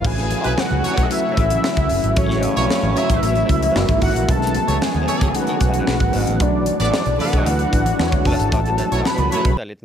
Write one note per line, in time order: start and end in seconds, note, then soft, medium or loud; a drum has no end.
0.00 0.17 C#5 medium
0.00 0.17 E5 medium
0.04 0.33 A1 loud
0.04 3.72 C#3 medium
0.04 4.24 F#3 medium
0.04 0.90 A3 medium
0.04 2.14 A3 medium
0.04 0.90 C#4 medium
0.04 0.90 E4 medium
0.04 0.90 F#4 medium
0.04 0.91 B4 medium
0.04 0.61 G#5 loud
0.04 kick loud
0.04 crash loud
0.04 low conga medium
0.18 snare soft
0.18 closed hi-hat soft
0.31 closed hi-hat medium
0.31 high conga medium
0.44 0.54 B1 medium
0.44 0.53 F#3 loud
0.44 0.53 E4 medium
0.44 0.53 B4 loud
0.44 closed hi-hat medium
0.57 1.13 F#5 loud
0.57 snare loud
0.57 high conga medium
0.70 0.81 C#2 medium
0.70 low conga medium
0.84 1.07 F#3 loud
0.84 1.07 E4 medium
0.84 1.07 C#5 loud
0.84 closed hi-hat medium
0.84 muted conga soft
0.84 high conga soft
0.84 low conga medium
0.97 1.07 B1 medium
0.97 kick medium
0.97 closed hi-hat medium
1.10 1.96 A3 medium
1.10 1.96 C#4 medium
1.10 1.96 E4 medium
1.10 1.97 F#4 medium
1.10 1.97 B4 medium
1.10 2.17 E5 loud
1.10 closed hi-hat medium
1.10 muted conga soft
1.37 1.56 A1 loud
1.37 kick medium
1.37 closed hi-hat medium
1.50 closed hi-hat medium
1.50 high conga medium
1.64 snare loud
1.77 1.86 C#2 loud
1.77 kick medium
1.77 closed hi-hat soft
1.89 2.00 F#1 medium
1.89 open hi-hat medium
2.03 2.13 G#1 loud
2.03 closed hi-hat soft
2.16 2.45 A1 loud
2.16 3.02 A3 medium
2.16 3.74 A3 medium
2.16 3.02 C#4 medium
2.16 3.02 E4 medium
2.16 3.03 F#4 medium
2.16 3.03 A4 medium
2.16 2.54 C#5 medium
2.16 kick loud
2.16 closed hi-hat medium
2.16 muted conga soft
2.16 low conga medium
2.30 snare soft
2.43 closed hi-hat medium
2.43 muted conga soft
2.43 high conga medium
2.56 2.66 B1 medium
2.56 2.65 F#3 medium
2.56 2.65 E4 medium
2.56 2.65 C#5 loud
2.56 2.99 C#5 loud
2.56 snare soft
2.56 closed hi-hat soft
2.69 snare loud
2.69 high conga medium
2.83 2.92 A1 medium
2.83 low conga medium
2.96 3.30 F#3 loud
2.96 3.30 E4 loud
2.96 3.30 C#5 loud
2.96 4.02 E5 loud
2.96 closed hi-hat medium
2.96 muted conga soft
2.96 high conga soft
2.96 low conga medium
3.10 3.19 A1 medium
3.10 kick medium
3.10 closed hi-hat medium
3.23 3.41 A1 loud
3.23 3.76 A3 medium
3.23 3.76 C#4 medium
3.23 3.75 E4 medium
3.23 3.75 F#4 medium
3.23 3.76 B4 medium
3.23 closed hi-hat medium
3.35 closed hi-hat soft
3.49 3.68 C#2 medium
3.49 kick medium
3.49 closed hi-hat medium
3.62 closed hi-hat medium
3.62 high conga medium
3.75 3.85 F#1 loud
3.75 4.28 E3 medium
3.75 4.18 G#3 medium
3.75 4.28 A#3 medium
3.75 4.18 D#4 medium
3.75 4.19 E4 medium
3.75 4.19 F#4 medium
3.75 4.19 A#4 loud
3.75 snare loud
3.75 muted conga soft
3.88 3.98 G#1 medium
3.88 kick medium
3.88 closed hi-hat soft
4.02 4.11 G#1 medium
4.02 4.31 F#5 medium
4.02 kick medium
4.02 open hi-hat medium
4.02 muted conga soft
4.15 4.25 A#1 loud
4.15 closed hi-hat soft
4.28 4.57 B1 loud
4.28 5.86 D#3 medium
4.28 7.95 F#3 medium
4.28 5.15 G#3 medium
4.28 5.14 A3 medium
4.28 6.38 B3 medium
4.28 5.14 C#4 medium
4.28 5.14 D#4 medium
4.28 5.15 B4 medium
4.28 4.84 A5 loud
4.28 kick loud
4.28 closed hi-hat loud
4.28 muted conga soft
4.28 low conga medium
4.42 snare soft
4.42 closed hi-hat soft
4.54 closed hi-hat medium
4.54 high conga medium
4.68 4.77 C#2 medium
4.68 4.76 A3 medium
4.68 4.76 G#4 medium
4.68 4.76 C#5 loud
4.68 closed hi-hat medium
4.82 5.37 G#5 loud
4.82 snare loud
4.82 muted conga soft
4.82 high conga medium
4.94 5.04 D#2 medium
4.94 low conga medium
5.07 5.30 A3 loud
5.07 5.30 G#4 loud
5.07 5.30 C#5 loud
5.07 closed hi-hat medium
5.07 high conga soft
5.07 low conga medium
5.21 5.31 C#2 medium
5.21 kick loud
5.21 closed hi-hat medium
5.34 5.86 A3 medium
5.34 5.86 C#4 medium
5.34 5.88 D#4 medium
5.34 5.87 G#4 medium
5.34 5.41 A4 medium
5.34 6.43 F#5 loud
5.34 closed hi-hat medium
5.42 5.87 B4 medium
5.47 closed hi-hat soft
5.61 5.80 B1 medium
5.61 kick medium
5.61 closed hi-hat medium
5.74 closed hi-hat medium
5.74 high conga medium
5.87 5.97 B1 loud
5.87 6.40 D#3 medium
5.87 6.30 A3 medium
5.87 6.30 C#4 medium
5.87 5.94 D4 medium
5.87 6.31 G#4 medium
5.87 6.31 B4 medium
5.87 snare loud
5.94 6.33 D#4 medium
6.00 6.10 G#1 medium
6.00 kick medium
6.00 closed hi-hat soft
6.13 6.23 G#1 medium
6.13 open hi-hat medium
6.27 6.40 A1 medium
6.27 closed hi-hat medium
6.40 6.68 B1 medium
6.40 8.50 E3 medium
6.40 7.26 A3 medium
6.40 7.26 D4 medium
6.40 8.50 D4 medium
6.40 7.26 E4 medium
6.40 7.26 F#4 medium
6.40 7.26 B4 medium
6.40 6.80 D5 loud
6.40 kick loud
6.40 closed hi-hat medium
6.40 low conga medium
6.66 closed hi-hat medium
6.66 muted conga soft
6.66 high conga medium
6.80 6.89 A1 medium
6.80 6.88 B3 medium
6.80 6.88 A4 medium
6.80 6.88 D5 loud
6.80 7.17 D5 loud
6.80 snare soft
6.80 closed hi-hat medium
6.93 snare loud
6.93 high conga medium
7.06 7.16 B1 medium
7.06 closed hi-hat soft
7.06 low conga medium
7.19 7.53 B3 loud
7.19 7.53 A4 loud
7.19 7.53 D5 loud
7.19 8.28 F#5 loud
7.19 open hi-hat medium
7.19 muted conga soft
7.19 high conga soft
7.19 low conga medium
7.33 7.42 B1 medium
7.33 kick medium
7.33 closed hi-hat medium
7.46 7.65 D2 medium
7.46 7.99 A3 medium
7.46 7.98 D4 medium
7.46 7.98 E4 medium
7.46 7.99 F#4 medium
7.46 7.99 B4 medium
7.46 closed hi-hat medium
7.46 muted conga soft
7.59 closed hi-hat soft
7.73 7.92 A1 medium
7.73 kick medium
7.73 closed hi-hat medium
7.73 muted conga soft
7.85 closed hi-hat medium
7.85 high conga medium
7.99 8.12 E2 loud
7.99 8.51 G#3 medium
7.99 8.42 G#3 loud
7.99 8.42 D4 medium
7.99 8.42 E4 medium
7.99 8.42 F#4 medium
7.99 8.06 B4 medium
7.99 snare loud
7.99 muted conga soft
8.06 8.46 C#5 loud
8.12 8.22 D2 loud
8.12 kick loud
8.12 closed hi-hat soft
8.25 8.35 F#1 loud
8.25 9.08 A5 loud
8.25 kick medium
8.25 open hi-hat medium
8.25 muted conga soft
8.39 8.49 G#1 medium
8.39 closed hi-hat soft
8.51 8.80 A1 loud
8.51 9.57 F#3 medium
8.51 9.38 A3 medium
8.51 9.57 A3 medium
8.51 9.38 C#4 medium
8.51 9.57 C#4 medium
8.51 9.38 E4 medium
8.51 9.38 F#4 medium
8.51 9.38 B4 medium
8.51 kick loud
8.51 closed hi-hat medium
8.51 muted conga soft
8.51 low conga medium
8.66 closed hi-hat soft
8.78 closed hi-hat medium
8.78 high conga medium
8.92 9.01 B1 medium
8.92 9.00 F#3 medium
8.92 9.01 E4 medium
8.92 9.01 C#5 loud
8.92 closed hi-hat medium
9.05 9.57 B5 loud
9.05 snare medium
9.05 muted conga soft
9.05 high conga medium
9.18 9.28 C#2 loud
9.18 closed hi-hat soft
9.18 low conga medium
9.31 9.48 F#3 loud
9.31 9.48 E4 loud
9.31 9.49 C#5 loud
9.31 closed hi-hat medium
9.31 muted conga soft
9.31 high conga soft
9.31 low conga medium
9.45 9.54 B1 medium
9.45 kick loud
9.45 closed hi-hat medium